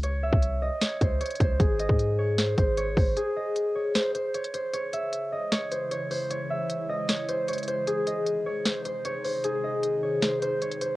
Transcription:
<<
  \new Staff \with { instrumentName = "Harp" } { \time 4/4 \key cis \minor \tempo 4 = 153 cis''8 e''4 dis''8 cis''8 bis'8 cis''8 bis'8 | gis'8 dis''4 cis''8 bis'8 bis'8 cis''8 bis'8 | gis'8 dis''4 cis''8 bis'8 bis'8 cis''8 bis'8 | cis''8 e''4 dis''8 cis''8 bis'8 cis''8 bis'8 |
cis''8 e''4 dis''8 cis''8 bis'8 cis''8 bis'8 | gis'8 dis''4 cis''8 bis'8 bis'8 cis''8 bis'8 | gis'8 dis''4 cis''8 bis'8 bis'8 cis''8 bis'8 | }
  \new Staff \with { instrumentName = "Ambient pad" } { \clef bass \time 4/4 \key cis \minor << { r1 | r1 | r1 | <cis e e'>1~ |
<cis e e'>1 | <bis, dis dis'>1~ | <bis, dis dis'>1 | } \\ { r1 | r1 | r1 | gis1~ |
gis1~ | gis1~ | gis1 | } >> }
  \new Staff \with { instrumentName = "808-style bass" } { \clef bass \time 4/4 \key cis \minor cis,8. bis,,4 r8. cis,8 r8 cis,8 | gis,,8. gis,4.~ gis,16 gis,,4 gis,,8 | r1 | r1 |
r1 | r1 | r1 | }
  \new DrumStaff \with { instrumentName = "Drums" } \drummode { \time 4/4 hh8. bd16 hh4 <hh sn>8 <hh bd>8 hh32 hh32 hh32 hh32 <hh bd>8 | <hh bd>8 hh16 bd16 hh4 <hh sn>8 <hh bd>8 hh8 <hho bd>8 | hh4 hh4 <hh sn>8 hh8 hh16 hh16 hh8 | hh8 hh8 hh4 <hh sn>8 hh8 hh8 hho8 |
hh4 hh4 <hh sn>8 hh8 hh32 hh32 hh32 hh32 hh8 | hh8 hh8 hh4 <hh sn>8 hh8 hh8 hho8 | hh4 hh4 <hh sn>8 hh8 hh16 hh16 hh8 | }
>>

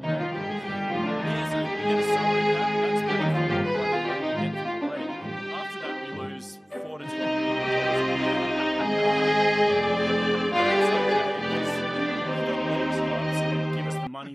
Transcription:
<<
  \new Staff \with { instrumentName = "Violin section" } { \time 6/8 \key c \minor \tempo 4. = 68 ees'16 f'16 g'16 aes'16 g'8 f'16 d'16 ees'8 ees'16 g'16 | aes'2~ aes'16 g'16 ees'16 f'16 | r4 d''8 r4 c''8 | r4 c''8 r4 d''8 |
ees''2. | ees''4. d''4. | d''4. d''4. | c''4. ees''8 c''8 g'8 | }
  \new Staff \with { instrumentName = "Violin section" } { \time 6/8 \key c \minor ees'16 f'16 g'16 aes'16 g'8 f'16 d'16 ees'8 ees'16 g'16 | aes'2~ aes'16 g'16 ees'16 f'16 | g'16 b'16 aes'16 f'16 g'16 ees'16 f'16 g'16 f'16 d'16 ees'16 f'16 | g'4. r4. |
ees'4 g'8 f'8 ees'16 f'16 ees'8 | aes'2~ aes'8 r8 | f'16 g'16 aes'16 b'16 aes'8 g'16 ees'16 d'8 d'8 | ees'2~ ees'8 r8 | }
  \new Staff \with { instrumentName = "Viola section" } { \time 6/8 \key c \minor ees16 f16 g16 aes16 g8 f16 d16 ees8 ees16 g16 | aes2~ aes16 g16 ees16 f16 | r4 <b f'>8 r4 <c' ees'>8 | r4 <c' ees'>8 r4 <b g'>8 |
<c' g'>2. | <c' aes'>4. <c' aes'>4. | <b g'>4. <b g'>4. | <c' g'>2~ <c' g'>8 r8 | }
  \new Staff \with { instrumentName = "Cello section" } { \clef bass \time 6/8 \key c \minor ees,16 f,16 g,16 aes,16 g,8 f,16 d,16 ees,8 ees,16 g,16 | aes,2~ aes,16 g,16 ees,16 f,16 | g,4. aes,4. | g,4. g,4. |
c2. | aes,4. f,4. | g,4. f,4. | ees,2~ ees,8 r8 | }
  \new Staff \with { instrumentName = "Double bass section" } { \clef bass \time 6/8 \key c \minor ees,16 r16 g,,16 r16 g,,8 f,,16 r16 ees,8 ees,16 r16 | aes,,2~ aes,,16 r16 ees,16 r16 | g,,4. aes,,4. | g,,4. g,,4. |
c,2. | aes,,4. f,,4. | g,,4. f,,4. | ees,2~ ees,8 r8 | }
>>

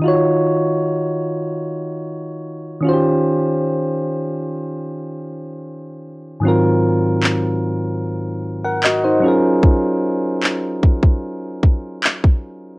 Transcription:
<<
  \new Staff \with { instrumentName = "Synth keys" } { \time 4/4 \key ees \dorian \tempo 4 = 75 << { r1 | r1 | r2 r8. <bes' ges''>16 <ges' ees''>16 <ees' c''>8 r16 | r1 | } \\ { <ees ees' f' ges' des''>2.~ <ees ees' f' ges' des''>8 <ees des' f' ges' g' c''>8~ | <ees des' f' ges' g' c''>2.~ <ees des' f' ges' g' c''>8 r8 | <aes, ees ges c' f' bes'>2.~ <aes, ees ges c' f' bes'>8 <ges des' f' aes' bes'>8~ | <ges des' f' aes' bes'>2.~ <ges des' f' aes' bes'>8 r8 | } >> }
  \new DrumStaff \with { instrumentName = "Drums" } \drummode { \time 4/4 r4 r4 r4 r4 | r4 r4 r4 r4 | r4 hc4 r4 hc4 | bd4 hc8 bd16 bd16 r8 bd8 hc16 bd8. | }
>>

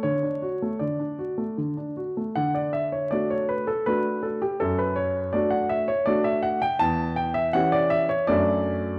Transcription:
\new Staff \with { instrumentName = "Grand piano" } { \time 3/4 \key d \major \tempo 4 = 80 << { cis''4 d''4 r4 | fis''16 d''16 e''16 cis''16 d''16 cis''16 b'16 a'16 b'8 a'16 g'16 | a'16 b'16 cis''8 d''16 fis''16 e''16 cis''16 d''16 e''16 fis''16 g''16 | a''8 g''16 e''16 fis''16 d''16 e''16 cis''16 d''4 | } \\ { d16 d'16 fis'16 a16 d16 d'16 fis'16 a16 d16 d'16 fis'16 a16 | d4 <a d' fis'>4 <a d' fis'>4 | fis,4 <a d' fis'>4 <a d' fis'>4 | e,4 <e cis' g'>4 <fis, a d' fis'>4 | } >> }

